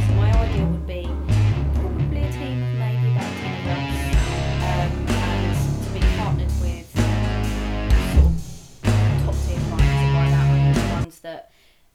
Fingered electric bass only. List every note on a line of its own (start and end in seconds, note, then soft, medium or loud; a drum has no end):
0.00 0.30 G#1 medium
0.34 0.56 F#1 medium
0.58 muted fingered electric bass stroke soft
1.29 1.51 G#1 medium
1.53 1.97 C#1 medium
2.01 2.22 C#1 medium
4.13 4.80 C#1 loud
4.85 5.06 C#1 medium
5.09 5.52 G1 medium
5.56 5.99 C#1 medium
6.02 6.24 F#1 loud
6.26 6.70 C#1 medium
6.97 7.87 G#1 medium
7.91 8.12 F#1 loud
8.16 muted fingered electric bass stroke soft
8.85 9.07 G#1 medium
9.09 9.53 C#1 medium
9.57 9.78 C#1 medium
9.79 10.70 C#2 medium
10.74 10.96 G1 medium
10.98 11.04 C#1 medium